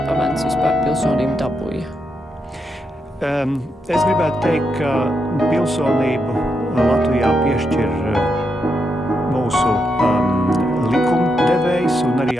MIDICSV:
0, 0, Header, 1, 2, 480
1, 0, Start_track
1, 0, Key_signature, 5, "minor"
1, 0, Tempo, 946372
1, 531, Time_signature, 6, 3, 24, 8
1, 1498, Tempo, 991736
1, 2458, Tempo, 944882
1, 2938, Tempo, 917431
1, 6300, End_track
2, 0, Start_track
2, 0, Title_t, "Grand piano"
2, 0, Program_c, 0, 0
2, 0, Control_c, 0, 64, 127
2, 0, Note_on_c, 0, 37, 48
2, 0, Note_on_c, 0, 49, 34
2, 0, Note_on_c, 0, 76, 60
2, 0, Note_on_c, 0, 78, 60
2, 37, Note_off_c, 0, 76, 0
2, 37, Note_on_c, 0, 76, 59
2, 52, Note_on_c, 0, 52, 38
2, 75, Note_off_c, 0, 78, 0
2, 75, Note_on_c, 0, 78, 63
2, 77, Note_off_c, 0, 76, 0
2, 110, Note_on_c, 0, 76, 64
2, 114, Note_off_c, 0, 78, 0
2, 123, Note_off_c, 0, 49, 0
2, 150, Note_off_c, 0, 76, 0
2, 154, Note_on_c, 0, 78, 62
2, 172, Note_on_c, 0, 58, 35
2, 186, Note_on_c, 0, 76, 59
2, 191, Note_off_c, 0, 78, 0
2, 225, Note_off_c, 0, 76, 0
2, 226, Note_on_c, 0, 78, 60
2, 242, Note_off_c, 0, 52, 0
2, 264, Note_off_c, 0, 78, 0
2, 267, Note_on_c, 0, 76, 58
2, 290, Note_on_c, 0, 70, 39
2, 300, Note_on_c, 0, 78, 64
2, 303, Note_off_c, 0, 76, 0
2, 330, Note_on_c, 0, 76, 75
2, 338, Note_off_c, 0, 78, 0
2, 362, Note_off_c, 0, 58, 0
2, 408, Note_on_c, 0, 58, 33
2, 481, Note_off_c, 0, 70, 0
2, 505, Note_on_c, 0, 39, 44
2, 509, Note_off_c, 0, 37, 0
2, 511, Note_off_c, 0, 58, 0
2, 513, Note_on_c, 0, 55, 31
2, 519, Note_on_c, 0, 58, 31
2, 522, Note_on_c, 0, 75, 63
2, 525, Note_on_c, 0, 70, 31
2, 526, Note_off_c, 0, 76, 0
2, 539, Control_c, 0, 64, 0
2, 627, Control_c, 0, 64, 127
2, 1252, Note_off_c, 0, 75, 0
2, 1950, Note_off_c, 0, 39, 0
2, 1953, Note_off_c, 0, 55, 0
2, 1956, Note_off_c, 0, 58, 0
2, 1959, Note_off_c, 0, 70, 0
2, 1972, Note_on_c, 0, 82, 88
2, 1977, Note_on_c, 0, 32, 50
2, 1978, Note_on_c, 0, 75, 72
2, 1984, Note_on_c, 0, 44, 54
2, 1989, Control_c, 0, 64, 0
2, 2077, Control_c, 0, 64, 127
2, 2203, Note_off_c, 0, 75, 0
2, 2210, Note_on_c, 0, 80, 71
2, 2213, Note_off_c, 0, 32, 0
2, 2215, Note_on_c, 0, 71, 57
2, 2216, Note_off_c, 0, 44, 0
2, 2217, Note_off_c, 0, 82, 0
2, 2218, Note_on_c, 0, 51, 39
2, 2222, Note_on_c, 0, 59, 40
2, 2224, Note_on_c, 0, 68, 46
2, 2436, Note_off_c, 0, 51, 0
2, 2437, Note_off_c, 0, 59, 0
2, 2438, Note_off_c, 0, 68, 0
2, 2455, Note_on_c, 0, 51, 43
2, 2457, Note_on_c, 0, 59, 39
2, 2460, Note_on_c, 0, 68, 45
2, 2676, Note_off_c, 0, 71, 0
2, 2678, Note_off_c, 0, 51, 0
2, 2679, Note_off_c, 0, 59, 0
2, 2680, Note_off_c, 0, 68, 0
2, 2690, Note_on_c, 0, 75, 74
2, 2693, Note_off_c, 0, 80, 0
2, 2697, Note_on_c, 0, 68, 61
2, 2700, Note_on_c, 0, 51, 44
2, 2703, Note_on_c, 0, 59, 43
2, 2917, Note_off_c, 0, 51, 0
2, 2919, Note_off_c, 0, 59, 0
2, 2919, Note_off_c, 0, 68, 0
2, 2927, Note_on_c, 0, 76, 78
2, 2933, Note_off_c, 0, 75, 0
2, 2933, Note_on_c, 0, 68, 59
2, 2940, Note_on_c, 0, 51, 42
2, 2943, Note_on_c, 0, 59, 41
2, 3157, Note_off_c, 0, 51, 0
2, 3159, Note_off_c, 0, 59, 0
2, 3177, Note_off_c, 0, 68, 0
2, 3182, Note_on_c, 0, 51, 41
2, 3184, Note_on_c, 0, 59, 44
2, 3185, Note_on_c, 0, 68, 48
2, 3395, Note_off_c, 0, 51, 0
2, 3396, Note_off_c, 0, 59, 0
2, 3397, Note_off_c, 0, 68, 0
2, 3400, Note_on_c, 0, 39, 54
2, 3405, Note_on_c, 0, 75, 79
2, 3408, Note_off_c, 0, 76, 0
2, 3412, Note_on_c, 0, 27, 55
2, 3414, Note_on_c, 0, 67, 65
2, 3422, Control_c, 0, 64, 0
2, 3507, Control_c, 0, 64, 127
2, 3634, Note_off_c, 0, 67, 0
2, 3636, Note_off_c, 0, 39, 0
2, 3643, Note_off_c, 0, 27, 0
2, 3643, Note_on_c, 0, 79, 82
2, 3646, Note_off_c, 0, 75, 0
2, 3650, Note_on_c, 0, 70, 68
2, 3655, Note_on_c, 0, 51, 42
2, 3657, Note_on_c, 0, 61, 42
2, 3873, Note_off_c, 0, 51, 0
2, 3874, Note_off_c, 0, 61, 0
2, 3891, Note_off_c, 0, 70, 0
2, 3895, Note_on_c, 0, 51, 43
2, 3896, Note_on_c, 0, 61, 44
2, 3899, Note_on_c, 0, 70, 48
2, 4115, Note_off_c, 0, 51, 0
2, 4116, Note_off_c, 0, 61, 0
2, 4117, Note_off_c, 0, 70, 0
2, 4123, Note_on_c, 0, 80, 84
2, 4131, Note_off_c, 0, 79, 0
2, 4132, Note_on_c, 0, 71, 67
2, 4135, Note_on_c, 0, 32, 59
2, 4144, Control_c, 0, 64, 0
2, 4218, Control_c, 0, 64, 127
2, 4369, Note_off_c, 0, 32, 0
2, 4377, Note_on_c, 0, 51, 43
2, 4380, Note_on_c, 0, 59, 45
2, 4382, Note_on_c, 0, 68, 45
2, 4598, Note_off_c, 0, 51, 0
2, 4599, Note_off_c, 0, 59, 0
2, 4600, Note_off_c, 0, 68, 0
2, 4616, Note_on_c, 0, 51, 44
2, 4620, Note_on_c, 0, 59, 43
2, 4621, Note_on_c, 0, 68, 50
2, 4838, Note_off_c, 0, 71, 0
2, 4839, Note_off_c, 0, 51, 0
2, 4840, Note_off_c, 0, 59, 0
2, 4841, Note_off_c, 0, 68, 0
2, 4848, Note_on_c, 0, 85, 98
2, 4853, Note_on_c, 0, 78, 79
2, 4855, Note_off_c, 0, 80, 0
2, 4858, Note_on_c, 0, 35, 61
2, 4870, Control_c, 0, 64, 0
2, 4945, Control_c, 0, 64, 127
2, 5081, Note_off_c, 0, 78, 0
2, 5088, Note_on_c, 0, 83, 82
2, 5093, Note_off_c, 0, 35, 0
2, 5095, Note_on_c, 0, 75, 61
2, 5096, Note_off_c, 0, 85, 0
2, 5098, Note_on_c, 0, 51, 46
2, 5101, Note_on_c, 0, 59, 44
2, 5105, Note_on_c, 0, 66, 50
2, 5322, Note_off_c, 0, 51, 0
2, 5324, Note_off_c, 0, 59, 0
2, 5326, Note_off_c, 0, 66, 0
2, 5346, Note_on_c, 0, 51, 46
2, 5349, Note_on_c, 0, 59, 44
2, 5350, Note_on_c, 0, 66, 50
2, 5563, Note_off_c, 0, 75, 0
2, 5567, Note_off_c, 0, 51, 0
2, 5568, Note_off_c, 0, 59, 0
2, 5569, Note_off_c, 0, 66, 0
2, 5581, Note_off_c, 0, 83, 0
2, 5582, Note_on_c, 0, 78, 89
2, 5587, Note_on_c, 0, 71, 66
2, 5593, Note_on_c, 0, 51, 43
2, 5596, Note_on_c, 0, 59, 43
2, 5597, Note_on_c, 0, 66, 50
2, 5803, Note_off_c, 0, 51, 0
2, 5805, Note_off_c, 0, 59, 0
2, 5805, Note_off_c, 0, 66, 0
2, 5805, Note_off_c, 0, 71, 0
2, 5815, Note_on_c, 0, 80, 93
2, 5818, Note_on_c, 0, 71, 70
2, 5819, Note_off_c, 0, 78, 0
2, 5824, Note_on_c, 0, 51, 48
2, 5828, Note_on_c, 0, 59, 45
2, 5830, Note_on_c, 0, 66, 51
2, 6035, Note_off_c, 0, 51, 0
2, 6037, Note_off_c, 0, 59, 0
2, 6038, Note_off_c, 0, 66, 0
2, 6056, Note_on_c, 0, 51, 48
2, 6059, Note_on_c, 0, 59, 46
2, 6061, Note_on_c, 0, 66, 52
2, 6274, Note_off_c, 0, 71, 0
2, 6276, Note_off_c, 0, 51, 0
2, 6278, Note_off_c, 0, 59, 0
2, 6279, Note_off_c, 0, 66, 0
2, 6293, Note_off_c, 0, 80, 0
2, 6300, End_track
0, 0, End_of_file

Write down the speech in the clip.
Avens vispār pilsonību dabūja? Um, es gribētu teikt, ka pilsonību Latvijā piešķir mūsu um, likumdevējs un arī